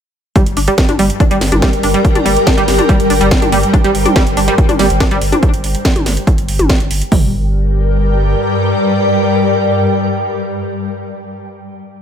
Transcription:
0.36 synth drone G2 G3, synth arpeggio sound G3, ambient pad G4, kick, closed hi-hat
0.46 sub bass G1, closed hi-hat
0.57 sub bass G1, synth arpeggio sound D4, open hi-hat
0.66 synth arpeggio sound G3, ambient pad A#4, closed hi-hat
0.75 ambient pad G5, kick, snare, closed hi-hat
0.89 sub bass G1, synth arpeggio sound D4, ambient pad D5, closed hi-hat, mid tom
0.99 sub bass G1, synth arpeggio sound G3, open hi-hat
1.10 closed hi-hat
1.20 synth arpeggio sound D4, kick, closed hi-hat
1.31 sub bass G1, synth arpeggio sound G3, closed hi-hat
1.41 sub bass G1, snare, open hi-hat
1.52 sub bass G1, synth arpeggio sound D4, closed hi-hat, mid tom
1.62 synth arpeggio sound G3, kick, snare, closed hi-hat
1.73 sub bass G1, closed hi-hat
1.83 sub bass G1, synth arpeggio sound D4, open hi-hat
1.94 synth arpeggio sound G3, closed hi-hat
2.05 kick, closed hi-hat
2.15 sub bass G1, synth arpeggio sound D4, closed hi-hat, mid tom
2.25 sub bass G1, synth arpeggio sound G3, open hi-hat
2.37 closed hi-hat
2.47 synth arpeggio sound D4, kick, snare, closed hi-hat
2.57 sub bass G1, synth arpeggio sound G3, closed hi-hat
2.68 sub bass G1, snare, open hi-hat
2.79 synth arpeggio sound D4, closed hi-hat, mid tom
2.89 synth arpeggio sound G3, kick, closed hi-hat
3.00 sub bass G1, ambient pad C5, closed hi-hat
3.10 sub bass G1, synth arpeggio sound D4, open hi-hat
3.21 sub bass G1, synth arpeggio sound G3, closed hi-hat
3.31 kick, snare, closed hi-hat
3.42 sub bass G1, synth arpeggio sound D4, closed hi-hat, mid tom
3.52 sub bass G1, synth arpeggio sound G3, open hi-hat
3.63 closed hi-hat
3.73 synth arpeggio sound D4, kick, closed hi-hat
3.84 sub bass G1, synth arpeggio sound G3, closed hi-hat
3.95 sub bass G1, open hi-hat
4.05 synth arpeggio sound D4, closed hi-hat, mid tom
4.16 synth arpeggio sound G3, kick, snare, closed hi-hat
4.27 sub bass G1, closed hi-hat
4.37 sub bass G1, synth arpeggio sound D4, open hi-hat
4.48 synth arpeggio sound G3, closed hi-hat
4.58 kick, closed hi-hat
4.69 sub bass G1, synth arpeggio sound D4, closed hi-hat, mid tom
4.79 sub bass G1, synth arpeggio sound G3, snare, open hi-hat
4.90 sub bass G1, closed hi-hat
5.00 synth arpeggio sound D4, kick, snare, closed hi-hat
5.11 sub bass G1, synth arpeggio sound G3, closed hi-hat
5.21 sub bass G1, open hi-hat
5.32 synth arpeggio sound D4, closed hi-hat, mid tom
5.43 kick, closed hi-hat
5.53 sub bass G1, closed hi-hat
5.64 sub bass G1, open hi-hat
5.75 closed hi-hat
5.85 kick, snare, closed hi-hat
5.96 sub bass G1, closed hi-hat, mid tom
6.06 sub bass G1, snare, open hi-hat
6.17 closed hi-hat
6.27 kick, closed hi-hat
6.38 sub bass G1, closed hi-hat
6.48 sub bass G1, open hi-hat
6.59 sub bass G1, closed hi-hat, mid tom
6.69 kick, snare, closed hi-hat
6.80 sub bass G1, closed hi-hat
6.91 sub bass G1, open hi-hat
7.02 closed hi-hat
7.12 sub bass G1, synth drone G2 G3, synth arpeggio sound G3, ambient pad G4, kick, floor tom, open hi-hat
7.19 ambient pad A#4
7.25 ambient pad D5
7.31 ambient pad G5

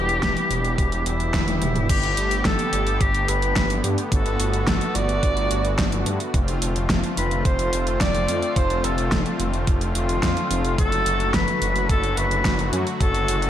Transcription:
Already playing: detuned saw bass E1, analog synth pad E3 G3 B3 G4, tenor saxophone G4
0.09 closed hi-hat
0.23 detuned saw bass E1, kick, snare, closed hi-hat
0.37 closed hi-hat
0.51 detuned saw bass E1, closed hi-hat
0.65 closed hi-hat
0.78 detuned saw bass E1, kick, closed hi-hat
0.92 closed hi-hat
1.06 detuned saw bass E1, tenor saxophone E4, closed hi-hat
1.20 closed hi-hat
1.34 detuned saw bass E1, kick, snare, closed hi-hat, high tom
1.48 closed hi-hat, high tom
1.62 detuned saw bass E1, closed hi-hat, mid tom
1.76 closed hi-hat, mid tom
1.89 detuned saw bass G1, analog synth pad D3 A3 B3 G4, tenor saxophone G4, kick, closed hi-hat, crash
2.03 closed hi-hat
2.17 detuned saw bass G1, closed hi-hat
2.31 closed hi-hat
2.45 detuned saw bass G1, tenor saxophone A4, kick, snare, closed hi-hat
2.59 closed hi-hat
2.73 detuned saw bass G1, closed hi-hat
2.87 closed hi-hat
3.01 detuned saw bass G1, tenor saxophone G4, kick, closed hi-hat
3.15 closed hi-hat
3.28 detuned saw bass G1, tenor saxophone B4, closed hi-hat
3.42 closed hi-hat
3.56 detuned saw bass G1, kick, snare, closed hi-hat
3.70 closed hi-hat
3.84 detuned saw bass G2, closed hi-hat
3.98 closed hi-hat
4.12 detuned saw bass G1, analog synth pad F#4, tenor saxophone A4, kick, closed hi-hat
4.26 closed hi-hat
4.40 detuned saw bass G1, closed hi-hat
4.54 closed hi-hat
4.67 detuned saw bass G1, tenor saxophone A4, kick, snare, closed hi-hat
4.81 closed hi-hat
4.95 detuned saw bass G1, tenor saxophone D5, closed hi-hat
5.09 closed hi-hat
5.23 detuned saw bass G1, kick, closed hi-hat
5.37 closed hi-hat
5.51 detuned saw bass G1, closed hi-hat
5.65 closed hi-hat
5.78 detuned saw bass G1, kick, snare, closed hi-hat
5.92 closed hi-hat
6.06 detuned saw bass G2, closed hi-hat
6.20 closed hi-hat
6.34 detuned saw bass F1, analog synth pad D3 C4 F4, kick, closed hi-hat
6.48 closed hi-hat
6.62 detuned saw bass F1, closed hi-hat
6.76 closed hi-hat
6.90 detuned saw bass F1, kick, snare, closed hi-hat
7.04 closed hi-hat
7.17 detuned saw bass F1, tenor saxophone B4, closed hi-hat
7.31 closed hi-hat
7.45 detuned saw bass F1, tenor saxophone C5, kick, closed hi-hat
7.59 closed hi-hat
7.73 detuned saw bass F1, closed hi-hat
7.87 closed hi-hat
8.01 detuned saw bass F1, tenor saxophone D5, kick, snare, closed hi-hat
8.15 closed hi-hat
8.28 detuned saw bass F2, closed hi-hat
8.42 closed hi-hat
8.56 detuned saw bass F1, tenor saxophone C5, kick, closed hi-hat
8.70 closed hi-hat
8.84 detuned saw bass F1, tenor saxophone A4, closed hi-hat
8.98 closed hi-hat
9.12 detuned saw bass F1, kick, snare, closed hi-hat
9.26 closed hi-hat
9.40 detuned saw bass F1, closed hi-hat
9.54 closed hi-hat
9.67 detuned saw bass F1, kick, closed hi-hat
9.81 closed hi-hat
9.95 detuned saw bass F1, tenor saxophone F4, closed hi-hat
10.09 closed hi-hat
10.23 detuned saw bass F2, kick, snare, closed hi-hat
10.37 closed hi-hat
10.51 detuned saw bass F1, closed hi-hat
10.65 closed hi-hat
10.78 detuned saw bass F#1, analog synth pad F#3 F#4, tenor saxophone A4, kick, closed hi-hat
10.92 closed hi-hat
11.06 detuned saw bass F#1, closed hi-hat
11.20 closed hi-hat
11.34 detuned saw bass F#1, tenor saxophone B4, kick, snare, closed hi-hat
11.48 closed hi-hat
11.62 detuned saw bass F#1, closed hi-hat
11.76 closed hi-hat
11.89 detuned saw bass F#1, tenor saxophone A4, kick, closed hi-hat
12.03 closed hi-hat
12.17 detuned saw bass F#1, tenor saxophone B4, closed hi-hat
12.31 closed hi-hat
12.45 detuned saw bass F#1, kick, snare, closed hi-hat
12.59 closed hi-hat
12.73 detuned saw bass F#2, closed hi-hat
12.87 closed hi-hat
13.00 detuned saw bass F#1, tenor saxophone A4, kick, closed hi-hat
13.14 closed hi-hat
13.28 detuned saw bass F#1, closed hi-hat
13.42 closed hi-hat

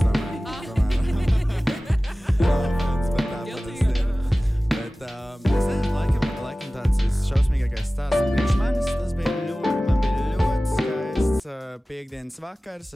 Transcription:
Already playing: upright bass F1, upright piano F3 F4 G4 A4 F5
0.01 kick
0.14 finger snap, snare, closed hi-hat
0.53 closed hi-hat
0.77 upright bass F1, kick
0.91 closed hi-hat
1.28 upright bass A1, kick, closed hi-hat
1.67 finger snap, snare, closed hi-hat
1.90 kick
2.04 closed hi-hat
2.29 kick
2.40 upright bass F1, upright piano F3 F4 A4, kick, closed hi-hat
2.45 upright piano A#4 C5 D5
2.79 closed hi-hat
3.18 finger snap, snare, closed hi-hat
3.57 closed hi-hat
3.81 upright bass F1, kick
3.95 closed hi-hat
4.32 upright bass A1, kick, closed hi-hat
4.71 finger snap, snare, closed hi-hat
5.08 closed hi-hat
5.45 upright bass G1, upright piano G3 D4 F4, kick, closed hi-hat
5.51 upright piano A4 B4
5.83 closed hi-hat
6.09 kick
6.22 finger snap, snare, closed hi-hat
6.61 closed hi-hat
6.85 upright bass G1, kick
6.99 closed hi-hat
7.36 upright bass B1, kick, closed hi-hat
7.75 upright bass G1, closed hi-hat
8.12 upright bass C2, upright piano F4 D5, closed hi-hat
8.38 snare
8.50 upright bass F1, kick, closed hi-hat
8.87 closed hi-hat
9.25 upright piano F4 C5, finger snap, snare, closed hi-hat
9.63 upright piano G3 A3 C4 D4 A4, closed hi-hat
9.89 upright bass G1, kick
10.03 closed hi-hat
10.39 upright bass A1, upright piano C4 A4, kick, closed hi-hat
10.72 upright piano A4
10.77 upright piano C4 G4, finger snap, snare, closed hi-hat
11.15 upright bass C2, upright piano G3 A3 A#3 D4 G4, closed hi-hat

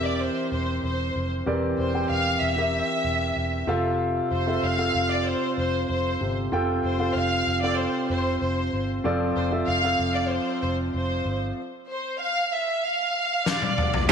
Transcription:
Already playing: picked electric bass E1, grand piano E3 C4 G4 A#4 E5
0.04 violin section D5
0.20 violin section C5
0.52 picked electric bass E1, violin section C5
0.83 picked electric bass E1, violin section C5
1.16 picked electric bass F1
1.46 picked electric bass E1, grand piano E3 C4 G4 A#4 D5
1.78 picked electric bass E1, violin section C5
1.94 grand piano C4 G4 A#4 G5
2.10 picked electric bass E1, violin section F5
2.41 picked electric bass E1, violin section E5
2.57 grand piano C4 G4 A#4 E5
3.04 picked electric bass E1
3.36 picked electric bass E1
3.67 picked electric bass F1, grand piano C3 C4 F4 A4 F5
4.31 picked electric bass F1, violin section C5
4.46 grand piano C4 F4 A4 E5
4.63 picked electric bass F1, violin section F5
4.78 grand piano C4 F4 A4 F5
4.95 picked electric bass F1
5.11 violin section D5
5.27 violin section C5
5.58 picked electric bass F1, violin section C5
5.89 picked electric bass F1, violin section C5
6.21 picked electric bass G1, grand piano C3
6.52 picked electric bass F1, grand piano C4 F4 A4 G5
6.84 picked electric bass F1, violin section C5
6.99 grand piano C4 F4 A4 F5
7.15 picked electric bass F1, violin section F5
7.47 picked electric bass F1
7.62 grand piano C4 F4 A4 F5, violin section D5
7.77 violin section C5
8.09 picked electric bass F1, violin section C5
8.41 picked electric bass F1, violin section C5
8.73 picked electric bass G1
9.04 picked electric bass F1, grand piano F3 C4 F4 A4 D5
9.36 picked electric bass F1, violin section C5
9.51 grand piano C4 F4 A4 E5
9.68 picked electric bass F1, violin section F5
9.83 grand piano C4 F4 A4 F5
9.99 picked electric bass F1
10.15 violin section D5
10.30 violin section C5
10.62 picked electric bass F1, violin section C5
10.94 picked electric bass F1, violin section C5
11.25 picked electric bass G1
11.91 violin section C5
12.21 violin section F5
12.52 violin section E5
12.84 violin section F5
13.46 violin section D5, snare
13.62 high tom
13.78 mid tom
13.94 floor tom

